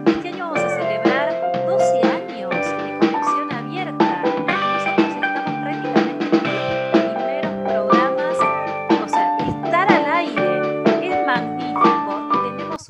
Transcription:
Already playing: fingered electric bass D2, steel-string acoustic guitar D3 G3 G4 D5, grand piano G4 B4 D5, pedal steel guitar D5 G5
0.06 steel-string acoustic guitar A3, snare, hi-hat pedal
0.31 steel-string acoustic guitar G3, snare
0.51 upright piano C#5
0.55 fingered electric bass F1, steel-string acoustic guitar F3, grand piano F4 A4 C5, pedal steel guitar D5 G5, upright piano D5, kick, snare
0.80 steel-string acoustic guitar A4, pedal steel guitar C5 F5, upright piano E5, snare
1.05 steel-string acoustic guitar A3 C4, upright piano D5, snare, hi-hat pedal
1.16 upright piano E5
1.29 steel-string acoustic guitar C5, snare
1.42 upright piano F5
1.54 fingered electric bass C2, steel-string acoustic guitar C3, kick, snare
1.75 upright piano E5, snare
1.79 upright piano F5
2.03 steel-string acoustic guitar A3 A4, snare, hi-hat pedal
2.28 steel-string acoustic guitar C5, snare
2.50 fingered electric bass G1, steel-string acoustic guitar G3 D4 G4, grand piano G4 B4 D5, pedal steel guitar D5 G5, kick, snare
2.55 steel-string acoustic guitar B4
2.65 snare
2.77 steel-string acoustic guitar A4, snare
2.90 steel-string acoustic guitar B4
3.01 steel-string acoustic guitar D4 G4, upright piano G5, snare, hi-hat pedal
3.14 upright piano A5
3.22 upright piano C#6
3.26 steel-string acoustic guitar B4, upright piano D6, snare
3.50 fingered electric bass D2, steel-string acoustic guitar D3, kick, snare
3.76 snare
4.00 steel-string acoustic guitar D4 B4, upright piano A5, snare, hi-hat pedal
4.11 upright piano A5
4.23 upright piano B4 G5, steel-string acoustic guitar B4, snare
4.37 floor tom
4.47 fingered electric bass G1, steel-string acoustic guitar G3, grand piano D4 G4 B4 D5, clean electric guitar G4, pedal steel guitar D5 G5, kick, snare, crash
4.62 clean electric guitar D5
4.73 steel-string acoustic guitar D5, snare
4.86 clean electric guitar G5, snare
4.98 steel-string acoustic guitar D4 B4, clean electric guitar A5, snare, hi-hat pedal
5.22 clean electric guitar G5, snare
5.35 snare
5.47 fingered electric bass D2, steel-string acoustic guitar D3, kick, snare
5.71 steel-string acoustic guitar A4, snare
5.84 steel-string acoustic guitar B4, snare
5.96 steel-string acoustic guitar A3, snare, hi-hat pedal
6.20 steel-string acoustic guitar B3, snare
6.32 snare
6.43 fingered electric bass C2, steel-string acoustic guitar C3 C5, grand piano E4 G4 C5 D5, pedal steel guitar E5 G5, kick, snare, crash
6.70 snare
6.92 steel-string acoustic guitar G3, upright piano C5 E5, kick, snare, hi-hat pedal
7.16 upright piano E5 G5, snare
7.20 steel-string acoustic guitar G4
7.43 fingered electric bass G2, steel-string acoustic guitar C3, kick, snare
7.65 steel-string acoustic guitar C5, upright piano E5 G5, snare
7.90 steel-string acoustic guitar E3, upright piano G5 D6, kick, snare, hi-hat pedal
8.17 steel-string acoustic guitar F3, snare
8.29 snare
8.39 fingered electric bass G1, steel-string acoustic guitar G3 A4, grand piano D4 G4 A4 D5, pedal steel guitar E5, upright piano A5 D6, kick, snare
8.43 pedal steel guitar G5
8.66 pedal steel guitar D5, snare
8.89 steel-string acoustic guitar D4, upright piano D5 A5, kick, snare, hi-hat pedal
9.13 steel-string acoustic guitar A4, upright piano F5 A5, snare
9.39 fingered electric bass D2, steel-string acoustic guitar D3, kick, snare
9.63 steel-string acoustic guitar A4, upright piano E5 G5, snare
9.80 upright piano G5
9.87 grand piano D4 G4 A4 C5, steel-string acoustic guitar D4, upright piano D5 A5, kick, snare, hi-hat pedal
10.12 steel-string acoustic guitar E4, snare
10.25 steel-string acoustic guitar G4, snare
10.36 fingered electric bass D2, steel-string acoustic guitar D3 A4, grand piano D4 F#4 A4 D5, pedal steel guitar D5 G5, kick, snare
10.57 pedal steel guitar F#5
10.62 snare
10.85 steel-string acoustic guitar A3, upright piano A4 E5, kick, snare, hi-hat pedal
11.09 steel-string acoustic guitar F#4, upright piano D5 F#5, snare
11.35 fingered electric bass A1, steel-string acoustic guitar A2, kick, snare
11.59 steel-string acoustic guitar A4, snare
11.76 upright piano C#6
11.81 steel-string acoustic guitar A3, upright piano A5 D6, kick, snare, hi-hat pedal
12.09 steel-string acoustic guitar D4, snare
12.30 fingered electric bass G1, steel-string acoustic guitar G3 B4, grand piano D4 G4 B4, upright piano B5 D6, kick, snare
12.35 grand piano D5
12.58 snare
12.71 snare

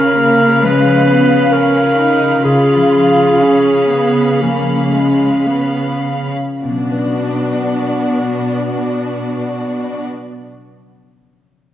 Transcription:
Already playing: harp C#3 C#4 C#5, cello section C#3, viola section C#4, clarinet A#4, violin section F5 B5
0.05 harp F4
0.19 viola section A#3
0.33 harp C#4
0.62 harp F3, viola section G#3, clarinet B4
0.92 harp C#4
1.07 viola section B3
1.22 harp F4
1.52 viola section C#4, clarinet A#4, harp C#5
1.83 harp F4
1.98 viola section D#4
2.13 harp C#4
2.44 harp C#3, cello section C#3, viola section F4, clarinet G#4, violin section F5 B5
2.75 harp F3
3.07 harp F4
3.40 viola section C#4, harp C#5
3.74 harp F4
3.90 viola section B3
4.08 harp C#4
4.41 harp F3, viola section A#3, clarinet C#4
4.77 harp C#4
4.93 viola section G#3
5.13 harp F4
5.48 viola section B3, harp C#5
5.86 harp F4
6.25 harp C#4
6.61 cello section B2, harp B2, viola section B3 D4, clarinet B3, violin section F#4 D5
6.70 harp F#3
6.77 harp B3
6.84 harp D4
6.91 harp B4
6.98 harp D5

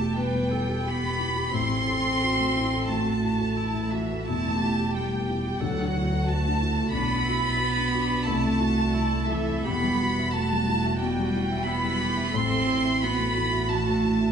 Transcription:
Already playing: double bass E1, felt piano E2 B3 E4, cello A3, viola G4, violin section A5
0.00 felt piano G4
0.17 felt piano B2, cello G3, viola B4, violin section G5
0.35 felt piano B3
0.51 felt piano E4, viola A4
0.69 felt piano G4
0.86 cello B3, viola G4, violin section B5
1.04 felt piano B3
1.19 felt piano E4
1.36 felt piano G4
1.53 double bass A1, felt piano A2, cello C4, viola E4, violin section C6
1.70 felt piano A3
1.87 felt piano E4, viola A4
2.05 felt piano A4
2.23 viola F#4
2.38 felt piano A3
2.56 felt piano E4, viola E4
2.74 felt piano A4
2.88 felt piano E3, cello A3, viola F#4, violin section A5
3.06 felt piano A3
3.23 felt piano E4
3.39 felt piano A4
3.57 viola E4
3.74 felt piano A3
3.91 cello E3, felt piano E4, viola F#4, violin section E5
4.11 felt piano A4
4.26 double bass E1, felt piano E2, cello A3, viola E4, violin section A5
4.47 felt piano B3
4.60 felt piano E4, viola G4
4.80 felt piano G4
4.95 cello G3, violin section G5
5.14 felt piano B3
5.29 felt piano E4
5.46 felt piano G4
5.60 double bass D2, felt piano D2, cello F#3, viola A4, violin section F#5
5.80 felt piano D4
5.94 felt piano E4, viola F#4
6.13 felt piano A4
6.27 cello A3, violin section A5
6.46 felt piano D4
6.62 felt piano E4
6.78 felt piano A4
6.92 double bass B1, felt piano B1, cello B3, viola D4, violin section B5
7.12 felt piano D4
7.27 viola E4, felt piano F#4
7.45 felt piano B4
7.59 viola F#4
7.77 felt piano D4
7.93 viola D4, felt piano F#4
8.11 felt piano B4
8.26 double bass C2, felt piano C2, cello A3, viola E4, violin section A5
8.45 felt piano A3
8.60 felt piano E4, viola F#4
8.78 felt piano E5
8.94 viola E4
9.13 felt piano A3
9.29 cello E3, felt piano E4, viola A4, violin section E5
9.49 felt piano E5
9.64 double bass E1, felt piano E2, cello B3, viola G4, violin section B5
9.84 felt piano G3
10.00 felt piano E4, viola F#4
10.19 felt piano E5
10.31 cello A3, violin section A5
10.52 felt piano G3
10.68 felt piano E4
10.86 felt piano E5
10.99 felt piano B2, cello G3, violin section G5
11.19 felt piano G3
11.36 felt piano E4
11.52 felt piano E5
11.64 cello B3, viola E4, violin section B5
11.84 felt piano G3
12.00 felt piano E4, viola G4
12.17 felt piano E5
12.34 double bass A1, felt piano A2, cello C4, viola A4, violin section C6
12.51 felt piano A3
12.67 viola E4, felt piano E4
12.85 felt piano E5
13.02 cello B3, viola F#4, violin section B5
13.18 felt piano A3
13.37 felt piano E4
13.53 felt piano E5
13.70 felt piano E3, cello A3, violin section A5
13.88 felt piano A3
14.05 felt piano E4
14.21 felt piano E5

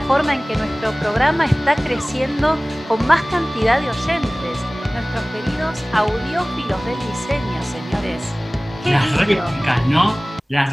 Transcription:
Already playing: picked electric bass D2, overdriven electric guitar D3 F#3 A3, lead electric guitar D5
0.08 overdriven electric guitar F#3 A3 D4
0.23 overdriven electric guitar D3 F#3 A3 D4, lead electric guitar E5, closed hi-hat
0.40 overdriven electric guitar F#3 A3 D4
0.54 picked electric bass D2, overdriven electric guitar D3 F#3 A3 D4, kick, snare
0.85 picked electric bass D2, overdriven electric guitar D3 F#3 A3 D4, lead electric guitar F#5, closed hi-hat
1.00 overdriven electric guitar F#3 A3 D4, snare
1.16 picked electric bass D2, overdriven electric guitar D3 F#3 A3 D4, kick
1.46 picked electric bass D2, overdriven electric guitar D3 F#3 A3 D4, closed hi-hat
1.62 overdriven electric guitar F#3 A3 D4
1.76 picked electric bass D2, overdriven electric guitar D3 F#3 A3 D4, kick, snare
1.92 overdriven electric guitar F#3 A3 D4
2.08 picked electric bass D2, overdriven electric guitar A3, closed hi-hat
2.23 overdriven electric guitar F#3 A3 D4
2.39 picked electric bass D2, overdriven electric guitar D3, kick
2.54 overdriven electric guitar F#3 A3 D4
2.70 overdriven electric guitar D3 F#3 A3 D4, closed hi-hat
2.84 overdriven electric guitar F#3 A3 D4
2.99 picked electric bass D2, overdriven electric guitar D3 F#3 A3 D4, lead electric guitar D5, kick, snare
3.30 picked electric bass D2, overdriven electric guitar D3 F#3 A3 D4, closed hi-hat
3.45 overdriven electric guitar F#3 A3 D4
3.60 picked electric bass B1, overdriven electric guitar B2 F#3 B3 D4, lead electric guitar D5, kick
3.91 picked electric bass B1, overdriven electric guitar B2 F#3 B3 D4, closed hi-hat
4.07 overdriven electric guitar F#3 B3 D4
4.23 picked electric bass B1, overdriven electric guitar B2 F#3 B3 D4, kick, snare
4.39 overdriven electric guitar F#3 B3 D4
4.54 picked electric bass B1, overdriven electric guitar B3, closed hi-hat
4.70 overdriven electric guitar F#3 B3 D4
4.83 picked electric bass B1, overdriven electric guitar B2, lead electric guitar F#5, kick
5.00 overdriven electric guitar F#3 B3 D4
5.16 overdriven electric guitar B2 F#3 B3 D4, closed hi-hat
5.31 overdriven electric guitar F#3 B3 D4
5.46 picked electric bass B1, overdriven electric guitar B2 F#3 B3 D4, kick, snare
5.77 picked electric bass B1, overdriven electric guitar B2 F#3 B3 D4, closed hi-hat
5.92 overdriven electric guitar F#3 B3 D4, snare
6.07 picked electric bass B1, overdriven electric guitar B2 F#3 B3 D4, lead electric guitar F#5, kick
6.39 picked electric bass B1, overdriven electric guitar B2 F#3 B3 D4, lead electric guitar D5, closed hi-hat
6.53 overdriven electric guitar F#3 B3 D4
6.68 picked electric bass B1, overdriven electric guitar B2 F#3 B3 D4, kick, snare
6.72 lead electric guitar B4
6.83 overdriven electric guitar F#3 B3 D4
7.00 picked electric bass B1, overdriven electric guitar B3, closed hi-hat
7.14 overdriven electric guitar F#3 B3 D4
7.31 picked electric bass B1, overdriven electric guitar B2, kick
7.46 overdriven electric guitar F#3 B3 D4
7.61 overdriven electric guitar B2 F#3 B3 D4, closed hi-hat
7.77 overdriven electric guitar F#3 B3 D4
7.92 picked electric bass B1, overdriven electric guitar B2 F#3 B3 D4, kick, snare
8.22 picked electric bass A1, overdriven electric guitar A2 E3 A3 C#4 E4, closed hi-hat
8.38 overdriven electric guitar A3 C#4 E4
8.54 picked electric bass A1, overdriven electric guitar A2 E3 A3 C#4 E4, kick
8.84 picked electric bass A1, overdriven electric guitar E3 A3 C#4 E4, lead electric guitar F#5, closed hi-hat
8.99 overdriven electric guitar A3 C#4 E4, lead electric guitar E5
9.14 picked electric bass A1, overdriven electric guitar A2 E3 A3 C#4 E4, kick, snare
9.30 overdriven electric guitar A3 C#4 E4
9.46 picked electric bass A1, overdriven electric guitar C#4, closed hi-hat
9.61 overdriven electric guitar A3 C#4 E4, lead electric guitar D5
9.76 picked electric bass A1, overdriven electric guitar E3, lead electric guitar C#5, kick
9.92 overdriven electric guitar A3 C#4 E4
10.07 overdriven electric guitar E3 A3 C#4 E4, lead electric guitar E5, closed hi-hat
10.24 overdriven electric guitar A3 C#4 E4

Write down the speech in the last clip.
forma en que nuestro programa está creciendo con más cantidad de oyentes. Nuestros queridos audiófilos del diseño, señores. Las réplicas, ¿no? Las